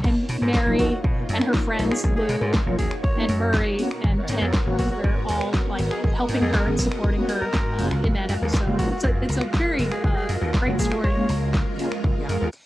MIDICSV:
0, 0, Header, 1, 7, 480
1, 0, Start_track
1, 0, Key_signature, 6, "major"
1, 0, Tempo, 500000
1, 40, Time_signature, 4, 2, 24, 8
1, 12020, End_track
2, 0, Start_track
2, 0, Title_t, "Tenor saxophone"
2, 0, Program_c, 0, 66
2, 761, Note_on_c, 0, 66, 80
2, 838, Note_off_c, 0, 66, 0
2, 886, Note_on_c, 0, 66, 73
2, 960, Note_off_c, 0, 66, 0
2, 1838, Note_on_c, 0, 68, 85
2, 1916, Note_off_c, 0, 68, 0
2, 1961, Note_on_c, 0, 68, 75
2, 2037, Note_off_c, 0, 68, 0
2, 2076, Note_on_c, 0, 68, 87
2, 2232, Note_off_c, 0, 68, 0
2, 2674, Note_on_c, 0, 68, 88
2, 2832, Note_off_c, 0, 68, 0
2, 2913, Note_on_c, 0, 73, 92
2, 3277, Note_off_c, 0, 73, 0
2, 4597, Note_on_c, 0, 66, 86
2, 4675, Note_off_c, 0, 66, 0
2, 4718, Note_on_c, 0, 66, 77
2, 4796, Note_off_c, 0, 66, 0
2, 5679, Note_on_c, 0, 68, 86
2, 5756, Note_off_c, 0, 68, 0
2, 5798, Note_on_c, 0, 68, 75
2, 5876, Note_off_c, 0, 68, 0
2, 6157, Note_on_c, 0, 68, 90
2, 6254, Note_off_c, 0, 68, 0
2, 6278, Note_on_c, 0, 70, 86
2, 6434, Note_off_c, 0, 70, 0
2, 7120, Note_on_c, 0, 70, 91
2, 7528, Note_off_c, 0, 70, 0
2, 8435, Note_on_c, 0, 66, 85
2, 8514, Note_off_c, 0, 66, 0
2, 8560, Note_on_c, 0, 66, 74
2, 8637, Note_off_c, 0, 66, 0
2, 9520, Note_on_c, 0, 68, 87
2, 9597, Note_off_c, 0, 68, 0
2, 9643, Note_on_c, 0, 68, 76
2, 9718, Note_off_c, 0, 68, 0
2, 9763, Note_on_c, 0, 68, 89
2, 9916, Note_off_c, 0, 68, 0
2, 10362, Note_on_c, 0, 68, 89
2, 10515, Note_off_c, 0, 68, 0
2, 10601, Note_on_c, 0, 73, 95
2, 10961, Note_off_c, 0, 73, 0
2, 12020, End_track
3, 0, Start_track
3, 0, Title_t, "String machine"
3, 0, Program_c, 1, 50
3, 43, Note_on_c, 1, 65, 72
3, 46, Note_on_c, 1, 58, 81
3, 46, Note_on_c, 1, 63, 76
3, 47, Note_on_c, 1, 73, 86
3, 1942, Note_off_c, 1, 65, 0
3, 1958, Note_on_c, 1, 66, 73
3, 3607, Note_off_c, 1, 58, 0
3, 3607, Note_off_c, 1, 63, 0
3, 3607, Note_off_c, 1, 73, 0
3, 3636, Note_on_c, 1, 59, 83
3, 3637, Note_on_c, 1, 70, 77
3, 3637, Note_on_c, 1, 73, 93
3, 5539, Note_off_c, 1, 73, 0
3, 5562, Note_on_c, 1, 75, 91
3, 7440, Note_off_c, 1, 59, 0
3, 7440, Note_off_c, 1, 70, 0
3, 7462, Note_off_c, 1, 75, 0
3, 7477, Note_on_c, 1, 65, 74
3, 7478, Note_on_c, 1, 70, 93
3, 7479, Note_on_c, 1, 56, 85
3, 11281, Note_off_c, 1, 66, 0
3, 11319, Note_on_c, 1, 68, 80
3, 12020, Note_off_c, 1, 56, 0
3, 12020, Note_off_c, 1, 65, 0
3, 12020, Note_off_c, 1, 68, 0
3, 12020, Note_off_c, 1, 70, 0
3, 12020, End_track
4, 0, Start_track
4, 0, Title_t, "Analog polysynth"
4, 0, Program_c, 2, 90
4, 634, Note_on_c, 2, 53, 93
4, 637, Note_on_c, 2, 58, 82
4, 640, Note_on_c, 2, 61, 85
4, 645, Note_on_c, 2, 63, 103
4, 728, Note_off_c, 2, 53, 0
4, 730, Note_off_c, 2, 58, 0
4, 731, Note_off_c, 2, 61, 0
4, 734, Note_off_c, 2, 63, 0
4, 753, Note_on_c, 2, 53, 87
4, 754, Note_on_c, 2, 58, 83
4, 757, Note_on_c, 2, 61, 82
4, 762, Note_on_c, 2, 63, 99
4, 838, Note_off_c, 2, 53, 0
4, 839, Note_off_c, 2, 58, 0
4, 840, Note_off_c, 2, 61, 0
4, 843, Note_off_c, 2, 63, 0
4, 2552, Note_on_c, 2, 53, 92
4, 2556, Note_on_c, 2, 58, 88
4, 2558, Note_on_c, 2, 61, 89
4, 2563, Note_on_c, 2, 65, 104
4, 2638, Note_off_c, 2, 53, 0
4, 2640, Note_off_c, 2, 58, 0
4, 2641, Note_off_c, 2, 61, 0
4, 2643, Note_off_c, 2, 65, 0
4, 2672, Note_on_c, 2, 53, 75
4, 2682, Note_on_c, 2, 66, 83
4, 2758, Note_off_c, 2, 53, 0
4, 2763, Note_off_c, 2, 66, 0
4, 3028, Note_on_c, 2, 53, 97
4, 3032, Note_on_c, 2, 58, 87
4, 3035, Note_on_c, 2, 61, 84
4, 3040, Note_on_c, 2, 63, 108
4, 3115, Note_off_c, 2, 53, 0
4, 3118, Note_off_c, 2, 58, 0
4, 3119, Note_off_c, 2, 61, 0
4, 3121, Note_off_c, 2, 63, 0
4, 3629, Note_on_c, 2, 58, 91
4, 3632, Note_on_c, 2, 59, 81
4, 3634, Note_on_c, 2, 61, 83
4, 3638, Note_on_c, 2, 66, 100
4, 3716, Note_off_c, 2, 58, 0
4, 3718, Note_off_c, 2, 59, 0
4, 3719, Note_off_c, 2, 61, 0
4, 3721, Note_off_c, 2, 66, 0
4, 4471, Note_on_c, 2, 58, 89
4, 4474, Note_on_c, 2, 59, 83
4, 4478, Note_on_c, 2, 61, 80
4, 4481, Note_on_c, 2, 66, 101
4, 4567, Note_off_c, 2, 58, 0
4, 4568, Note_off_c, 2, 59, 0
4, 4570, Note_off_c, 2, 61, 0
4, 4572, Note_off_c, 2, 66, 0
4, 4596, Note_on_c, 2, 58, 92
4, 4597, Note_on_c, 2, 59, 82
4, 4600, Note_on_c, 2, 61, 82
4, 4604, Note_on_c, 2, 66, 97
4, 4680, Note_off_c, 2, 58, 0
4, 4680, Note_off_c, 2, 59, 0
4, 4682, Note_off_c, 2, 61, 0
4, 4684, Note_off_c, 2, 66, 0
4, 6393, Note_on_c, 2, 58, 94
4, 6395, Note_on_c, 2, 59, 84
4, 6398, Note_on_c, 2, 61, 86
4, 6403, Note_on_c, 2, 68, 109
4, 6478, Note_off_c, 2, 58, 0
4, 6479, Note_off_c, 2, 59, 0
4, 6481, Note_off_c, 2, 61, 0
4, 6483, Note_off_c, 2, 68, 0
4, 6515, Note_on_c, 2, 58, 73
4, 6518, Note_on_c, 2, 59, 70
4, 6521, Note_on_c, 2, 61, 68
4, 6524, Note_on_c, 2, 70, 80
4, 6599, Note_off_c, 2, 58, 0
4, 6601, Note_off_c, 2, 59, 0
4, 6602, Note_off_c, 2, 61, 0
4, 6604, Note_off_c, 2, 70, 0
4, 6876, Note_on_c, 2, 58, 94
4, 6878, Note_on_c, 2, 59, 89
4, 6882, Note_on_c, 2, 61, 88
4, 6884, Note_on_c, 2, 66, 104
4, 6959, Note_off_c, 2, 58, 0
4, 6960, Note_off_c, 2, 59, 0
4, 6963, Note_off_c, 2, 61, 0
4, 6964, Note_off_c, 2, 66, 0
4, 7472, Note_on_c, 2, 56, 88
4, 7476, Note_on_c, 2, 58, 80
4, 7477, Note_on_c, 2, 61, 81
4, 7481, Note_on_c, 2, 65, 100
4, 7558, Note_off_c, 2, 56, 0
4, 7560, Note_off_c, 2, 58, 0
4, 7560, Note_off_c, 2, 61, 0
4, 7562, Note_off_c, 2, 65, 0
4, 8312, Note_on_c, 2, 56, 88
4, 8316, Note_on_c, 2, 58, 82
4, 8320, Note_on_c, 2, 61, 81
4, 8323, Note_on_c, 2, 65, 102
4, 8407, Note_off_c, 2, 56, 0
4, 8409, Note_off_c, 2, 58, 0
4, 8411, Note_off_c, 2, 61, 0
4, 8413, Note_off_c, 2, 65, 0
4, 8432, Note_on_c, 2, 56, 87
4, 8435, Note_on_c, 2, 58, 82
4, 8439, Note_on_c, 2, 61, 82
4, 8442, Note_on_c, 2, 65, 100
4, 8518, Note_off_c, 2, 56, 0
4, 8519, Note_off_c, 2, 58, 0
4, 8521, Note_off_c, 2, 61, 0
4, 8523, Note_off_c, 2, 65, 0
4, 10233, Note_on_c, 2, 56, 98
4, 10236, Note_on_c, 2, 58, 84
4, 10239, Note_on_c, 2, 61, 88
4, 10242, Note_on_c, 2, 66, 101
4, 10318, Note_off_c, 2, 56, 0
4, 10320, Note_off_c, 2, 58, 0
4, 10321, Note_off_c, 2, 61, 0
4, 10323, Note_off_c, 2, 66, 0
4, 10357, Note_on_c, 2, 56, 76
4, 10360, Note_on_c, 2, 58, 71
4, 10363, Note_on_c, 2, 61, 67
4, 10367, Note_on_c, 2, 68, 83
4, 10440, Note_off_c, 2, 56, 0
4, 10442, Note_off_c, 2, 58, 0
4, 10443, Note_off_c, 2, 61, 0
4, 10445, Note_off_c, 2, 68, 0
4, 10717, Note_on_c, 2, 56, 99
4, 10721, Note_on_c, 2, 58, 87
4, 10723, Note_on_c, 2, 61, 84
4, 10728, Note_on_c, 2, 65, 104
4, 10800, Note_off_c, 2, 56, 0
4, 10802, Note_off_c, 2, 58, 0
4, 10803, Note_off_c, 2, 61, 0
4, 10805, Note_off_c, 2, 65, 0
4, 11314, Note_on_c, 2, 56, 95
4, 11317, Note_on_c, 2, 58, 83
4, 11322, Note_on_c, 2, 61, 84
4, 11324, Note_on_c, 2, 65, 99
4, 11399, Note_off_c, 2, 56, 0
4, 11400, Note_off_c, 2, 58, 0
4, 11403, Note_off_c, 2, 61, 0
4, 11404, Note_off_c, 2, 65, 0
4, 12020, End_track
5, 0, Start_track
5, 0, Title_t, "Slap bass"
5, 0, Program_c, 3, 36
5, 41, Note_on_c, 3, 35, 98
5, 130, Note_off_c, 3, 35, 0
5, 279, Note_on_c, 3, 47, 81
5, 369, Note_off_c, 3, 47, 0
5, 399, Note_on_c, 3, 44, 96
5, 488, Note_off_c, 3, 44, 0
5, 638, Note_on_c, 3, 35, 97
5, 727, Note_off_c, 3, 35, 0
5, 761, Note_on_c, 3, 39, 84
5, 850, Note_off_c, 3, 39, 0
5, 1001, Note_on_c, 3, 47, 91
5, 1178, Note_off_c, 3, 47, 0
5, 1240, Note_on_c, 3, 42, 98
5, 1329, Note_off_c, 3, 42, 0
5, 1720, Note_on_c, 3, 35, 82
5, 1809, Note_off_c, 3, 35, 0
5, 1959, Note_on_c, 3, 35, 98
5, 2048, Note_off_c, 3, 35, 0
5, 2198, Note_on_c, 3, 47, 82
5, 2288, Note_off_c, 3, 47, 0
5, 2316, Note_on_c, 3, 44, 100
5, 2407, Note_off_c, 3, 44, 0
5, 2558, Note_on_c, 3, 35, 99
5, 2647, Note_off_c, 3, 35, 0
5, 2678, Note_on_c, 3, 39, 82
5, 2768, Note_off_c, 3, 39, 0
5, 3157, Note_on_c, 3, 42, 87
5, 3469, Note_off_c, 3, 42, 0
5, 3880, Note_on_c, 3, 32, 100
5, 3969, Note_off_c, 3, 32, 0
5, 4118, Note_on_c, 3, 44, 85
5, 4208, Note_off_c, 3, 44, 0
5, 4240, Note_on_c, 3, 41, 97
5, 4328, Note_off_c, 3, 41, 0
5, 4481, Note_on_c, 3, 32, 106
5, 4569, Note_off_c, 3, 32, 0
5, 4599, Note_on_c, 3, 35, 84
5, 4688, Note_off_c, 3, 35, 0
5, 4839, Note_on_c, 3, 44, 96
5, 5017, Note_off_c, 3, 44, 0
5, 5082, Note_on_c, 3, 39, 95
5, 5170, Note_off_c, 3, 39, 0
5, 5561, Note_on_c, 3, 32, 80
5, 5649, Note_off_c, 3, 32, 0
5, 5799, Note_on_c, 3, 32, 95
5, 5889, Note_off_c, 3, 32, 0
5, 6038, Note_on_c, 3, 44, 80
5, 6128, Note_off_c, 3, 44, 0
5, 6158, Note_on_c, 3, 41, 97
5, 6248, Note_off_c, 3, 41, 0
5, 6401, Note_on_c, 3, 32, 100
5, 6489, Note_off_c, 3, 32, 0
5, 6518, Note_on_c, 3, 35, 83
5, 6608, Note_off_c, 3, 35, 0
5, 7239, Note_on_c, 3, 44, 89
5, 7481, Note_on_c, 3, 30, 79
5, 7496, Note_off_c, 3, 44, 0
5, 7570, Note_off_c, 3, 30, 0
5, 7602, Note_on_c, 3, 37, 76
5, 7690, Note_off_c, 3, 37, 0
5, 7717, Note_on_c, 3, 30, 101
5, 7808, Note_off_c, 3, 30, 0
5, 7958, Note_on_c, 3, 42, 84
5, 8048, Note_off_c, 3, 42, 0
5, 8081, Note_on_c, 3, 39, 94
5, 8169, Note_off_c, 3, 39, 0
5, 8319, Note_on_c, 3, 30, 103
5, 8408, Note_off_c, 3, 30, 0
5, 8438, Note_on_c, 3, 34, 82
5, 8528, Note_off_c, 3, 34, 0
5, 8678, Note_on_c, 3, 42, 92
5, 8857, Note_off_c, 3, 42, 0
5, 8921, Note_on_c, 3, 37, 95
5, 9010, Note_off_c, 3, 37, 0
5, 9397, Note_on_c, 3, 30, 79
5, 9488, Note_off_c, 3, 30, 0
5, 9640, Note_on_c, 3, 30, 97
5, 9729, Note_off_c, 3, 30, 0
5, 9880, Note_on_c, 3, 42, 82
5, 9969, Note_off_c, 3, 42, 0
5, 9999, Note_on_c, 3, 39, 100
5, 10088, Note_off_c, 3, 39, 0
5, 10242, Note_on_c, 3, 30, 103
5, 10330, Note_off_c, 3, 30, 0
5, 10360, Note_on_c, 3, 34, 85
5, 10449, Note_off_c, 3, 34, 0
5, 10842, Note_on_c, 3, 37, 87
5, 11151, Note_off_c, 3, 37, 0
5, 11560, Note_on_c, 3, 30, 100
5, 11649, Note_off_c, 3, 30, 0
5, 11800, Note_on_c, 3, 42, 80
5, 11889, Note_off_c, 3, 42, 0
5, 11922, Note_on_c, 3, 39, 99
5, 12010, Note_off_c, 3, 39, 0
5, 12020, End_track
6, 0, Start_track
6, 0, Title_t, "Muted slap bass strokes"
6, 7121, Note_on_c, 9, 29, 42
6, 7217, Note_off_c, 9, 29, 0
6, 12020, End_track
7, 0, Start_track
7, 0, Title_t, "Drums"
7, 38, Note_on_c, 9, 49, 72
7, 41, Note_on_c, 9, 36, 114
7, 134, Note_off_c, 9, 49, 0
7, 137, Note_off_c, 9, 36, 0
7, 277, Note_on_c, 9, 46, 103
7, 373, Note_off_c, 9, 46, 0
7, 413, Note_on_c, 9, 56, 73
7, 509, Note_off_c, 9, 56, 0
7, 517, Note_on_c, 9, 38, 120
7, 521, Note_on_c, 9, 36, 114
7, 613, Note_off_c, 9, 38, 0
7, 617, Note_off_c, 9, 36, 0
7, 751, Note_on_c, 9, 56, 60
7, 759, Note_on_c, 9, 46, 101
7, 760, Note_on_c, 9, 36, 59
7, 847, Note_off_c, 9, 56, 0
7, 855, Note_off_c, 9, 46, 0
7, 856, Note_off_c, 9, 36, 0
7, 1001, Note_on_c, 9, 36, 115
7, 1097, Note_off_c, 9, 36, 0
7, 1238, Note_on_c, 9, 46, 100
7, 1334, Note_off_c, 9, 46, 0
7, 1358, Note_on_c, 9, 26, 84
7, 1454, Note_off_c, 9, 26, 0
7, 1477, Note_on_c, 9, 38, 118
7, 1479, Note_on_c, 9, 36, 112
7, 1573, Note_off_c, 9, 38, 0
7, 1575, Note_off_c, 9, 36, 0
7, 1718, Note_on_c, 9, 46, 103
7, 1720, Note_on_c, 9, 56, 55
7, 1814, Note_off_c, 9, 46, 0
7, 1816, Note_off_c, 9, 56, 0
7, 1838, Note_on_c, 9, 26, 70
7, 1934, Note_off_c, 9, 26, 0
7, 1958, Note_on_c, 9, 36, 119
7, 2054, Note_off_c, 9, 36, 0
7, 2198, Note_on_c, 9, 46, 105
7, 2294, Note_off_c, 9, 46, 0
7, 2316, Note_on_c, 9, 56, 81
7, 2412, Note_off_c, 9, 56, 0
7, 2435, Note_on_c, 9, 38, 122
7, 2438, Note_on_c, 9, 36, 119
7, 2531, Note_off_c, 9, 38, 0
7, 2534, Note_off_c, 9, 36, 0
7, 2675, Note_on_c, 9, 46, 102
7, 2678, Note_on_c, 9, 36, 61
7, 2771, Note_off_c, 9, 46, 0
7, 2774, Note_off_c, 9, 36, 0
7, 2796, Note_on_c, 9, 26, 77
7, 2892, Note_off_c, 9, 26, 0
7, 2918, Note_on_c, 9, 36, 122
7, 3014, Note_off_c, 9, 36, 0
7, 3156, Note_on_c, 9, 46, 99
7, 3252, Note_off_c, 9, 46, 0
7, 3395, Note_on_c, 9, 38, 115
7, 3398, Note_on_c, 9, 36, 118
7, 3491, Note_off_c, 9, 38, 0
7, 3494, Note_off_c, 9, 36, 0
7, 3636, Note_on_c, 9, 46, 105
7, 3732, Note_off_c, 9, 46, 0
7, 3756, Note_on_c, 9, 26, 69
7, 3852, Note_off_c, 9, 26, 0
7, 3878, Note_on_c, 9, 36, 117
7, 3974, Note_off_c, 9, 36, 0
7, 4118, Note_on_c, 9, 46, 104
7, 4214, Note_off_c, 9, 46, 0
7, 4243, Note_on_c, 9, 56, 77
7, 4339, Note_off_c, 9, 56, 0
7, 4353, Note_on_c, 9, 38, 121
7, 4359, Note_on_c, 9, 36, 121
7, 4449, Note_off_c, 9, 38, 0
7, 4455, Note_off_c, 9, 36, 0
7, 4595, Note_on_c, 9, 46, 100
7, 4599, Note_on_c, 9, 36, 62
7, 4603, Note_on_c, 9, 56, 64
7, 4691, Note_off_c, 9, 46, 0
7, 4695, Note_off_c, 9, 36, 0
7, 4699, Note_off_c, 9, 56, 0
7, 4839, Note_on_c, 9, 36, 121
7, 4935, Note_off_c, 9, 36, 0
7, 5075, Note_on_c, 9, 46, 103
7, 5171, Note_off_c, 9, 46, 0
7, 5196, Note_on_c, 9, 26, 81
7, 5292, Note_off_c, 9, 26, 0
7, 5316, Note_on_c, 9, 38, 118
7, 5319, Note_on_c, 9, 36, 122
7, 5412, Note_off_c, 9, 38, 0
7, 5415, Note_off_c, 9, 36, 0
7, 5556, Note_on_c, 9, 46, 106
7, 5564, Note_on_c, 9, 56, 62
7, 5652, Note_off_c, 9, 46, 0
7, 5660, Note_off_c, 9, 56, 0
7, 5676, Note_on_c, 9, 26, 70
7, 5772, Note_off_c, 9, 26, 0
7, 5799, Note_on_c, 9, 36, 113
7, 5895, Note_off_c, 9, 36, 0
7, 6035, Note_on_c, 9, 46, 104
7, 6131, Note_off_c, 9, 46, 0
7, 6163, Note_on_c, 9, 56, 84
7, 6259, Note_off_c, 9, 56, 0
7, 6274, Note_on_c, 9, 38, 113
7, 6278, Note_on_c, 9, 36, 122
7, 6370, Note_off_c, 9, 38, 0
7, 6374, Note_off_c, 9, 36, 0
7, 6515, Note_on_c, 9, 56, 64
7, 6516, Note_on_c, 9, 46, 103
7, 6518, Note_on_c, 9, 36, 63
7, 6611, Note_off_c, 9, 56, 0
7, 6612, Note_off_c, 9, 46, 0
7, 6614, Note_off_c, 9, 36, 0
7, 6638, Note_on_c, 9, 26, 78
7, 6734, Note_off_c, 9, 26, 0
7, 6758, Note_on_c, 9, 36, 118
7, 6854, Note_off_c, 9, 36, 0
7, 6996, Note_on_c, 9, 46, 105
7, 6999, Note_on_c, 9, 56, 59
7, 7092, Note_off_c, 9, 46, 0
7, 7095, Note_off_c, 9, 56, 0
7, 7234, Note_on_c, 9, 38, 116
7, 7238, Note_on_c, 9, 36, 120
7, 7330, Note_off_c, 9, 38, 0
7, 7334, Note_off_c, 9, 36, 0
7, 7475, Note_on_c, 9, 46, 103
7, 7571, Note_off_c, 9, 46, 0
7, 7595, Note_on_c, 9, 26, 69
7, 7691, Note_off_c, 9, 26, 0
7, 7718, Note_on_c, 9, 36, 111
7, 7814, Note_off_c, 9, 36, 0
7, 7956, Note_on_c, 9, 46, 102
7, 8052, Note_off_c, 9, 46, 0
7, 8087, Note_on_c, 9, 56, 73
7, 8183, Note_off_c, 9, 56, 0
7, 8195, Note_on_c, 9, 38, 111
7, 8198, Note_on_c, 9, 36, 117
7, 8291, Note_off_c, 9, 38, 0
7, 8294, Note_off_c, 9, 36, 0
7, 8437, Note_on_c, 9, 46, 100
7, 8438, Note_on_c, 9, 36, 58
7, 8438, Note_on_c, 9, 56, 61
7, 8533, Note_off_c, 9, 46, 0
7, 8534, Note_off_c, 9, 36, 0
7, 8534, Note_off_c, 9, 56, 0
7, 8678, Note_on_c, 9, 36, 111
7, 8774, Note_off_c, 9, 36, 0
7, 8917, Note_on_c, 9, 46, 101
7, 9013, Note_off_c, 9, 46, 0
7, 9037, Note_on_c, 9, 26, 82
7, 9133, Note_off_c, 9, 26, 0
7, 9156, Note_on_c, 9, 38, 111
7, 9159, Note_on_c, 9, 36, 112
7, 9252, Note_off_c, 9, 38, 0
7, 9255, Note_off_c, 9, 36, 0
7, 9398, Note_on_c, 9, 46, 99
7, 9406, Note_on_c, 9, 56, 56
7, 9494, Note_off_c, 9, 46, 0
7, 9502, Note_off_c, 9, 56, 0
7, 9519, Note_on_c, 9, 26, 73
7, 9615, Note_off_c, 9, 26, 0
7, 9639, Note_on_c, 9, 36, 110
7, 9735, Note_off_c, 9, 36, 0
7, 9879, Note_on_c, 9, 46, 98
7, 9975, Note_off_c, 9, 46, 0
7, 9998, Note_on_c, 9, 56, 75
7, 10094, Note_off_c, 9, 56, 0
7, 10118, Note_on_c, 9, 38, 108
7, 10119, Note_on_c, 9, 36, 114
7, 10214, Note_off_c, 9, 38, 0
7, 10215, Note_off_c, 9, 36, 0
7, 10359, Note_on_c, 9, 36, 59
7, 10359, Note_on_c, 9, 46, 94
7, 10455, Note_off_c, 9, 36, 0
7, 10455, Note_off_c, 9, 46, 0
7, 10480, Note_on_c, 9, 26, 86
7, 10576, Note_off_c, 9, 26, 0
7, 10599, Note_on_c, 9, 36, 111
7, 10695, Note_off_c, 9, 36, 0
7, 10839, Note_on_c, 9, 46, 98
7, 10935, Note_off_c, 9, 46, 0
7, 11078, Note_on_c, 9, 38, 112
7, 11079, Note_on_c, 9, 36, 112
7, 11174, Note_off_c, 9, 38, 0
7, 11175, Note_off_c, 9, 36, 0
7, 11320, Note_on_c, 9, 46, 100
7, 11416, Note_off_c, 9, 46, 0
7, 11440, Note_on_c, 9, 26, 80
7, 11536, Note_off_c, 9, 26, 0
7, 11560, Note_on_c, 9, 36, 107
7, 11656, Note_off_c, 9, 36, 0
7, 11800, Note_on_c, 9, 46, 98
7, 11896, Note_off_c, 9, 46, 0
7, 11914, Note_on_c, 9, 56, 68
7, 12010, Note_off_c, 9, 56, 0
7, 12020, End_track
0, 0, End_of_file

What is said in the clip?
And Mary and her friends Lou and Murray and Right. Ted Baxter all like helping her and supporting her uh, in that episode. It's a it's a very uh, great story. Yeah yeah